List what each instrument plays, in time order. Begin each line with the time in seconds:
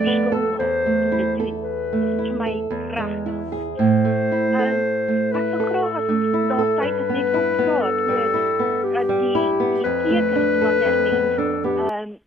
Already playing: nylon-string guitar F2 A3, clarinet D5
0.07 nylon-string guitar B3
0.32 nylon-string guitar A4, clarinet A4
0.59 nylon-string guitar E2, clarinet C5
0.86 nylon-string guitar A3
1.12 nylon-string guitar E4
1.40 nylon-string guitar A4
1.63 clarinet B4
1.93 nylon-string guitar A3
2.19 nylon-string guitar E4
2.46 nylon-string guitar A4
2.71 nylon-string guitar E2
2.98 nylon-string guitar G#3
3.26 nylon-string guitar E4
3.52 nylon-string guitar G#4
3.76 nylon-string guitar A2, clarinet C5
4.05 nylon-string guitar A3
4.32 nylon-string guitar E4
4.59 nylon-string guitar A4
5.08 nylon-string guitar A3
5.32 nylon-string guitar E4, clarinet B4
5.60 nylon-string guitar A4
5.83 clarinet A4
6.09 nylon-string guitar A3
6.34 nylon-string guitar E4
6.58 nylon-string guitar A4
6.81 nylon-string guitar G2, clarinet B4
7.09 nylon-string guitar B3
7.34 nylon-string guitar E4
7.59 nylon-string guitar B3
7.82 clarinet A4
8.08 nylon-string guitar G3
8.34 nylon-string guitar E4
8.59 nylon-string guitar B3
8.83 clarinet G4
9.09 nylon-string guitar G3
9.35 nylon-string guitar E4
9.60 nylon-string guitar B3
9.84 nylon-string guitar F2, clarinet B4
10.10 nylon-string guitar A3
10.36 nylon-string guitar D4
10.61 nylon-string guitar A4
10.85 nylon-string guitar F2
11.12 nylon-string guitar B3
11.38 nylon-string guitar D4, clarinet A4
11.64 nylon-string guitar B3, clarinet G4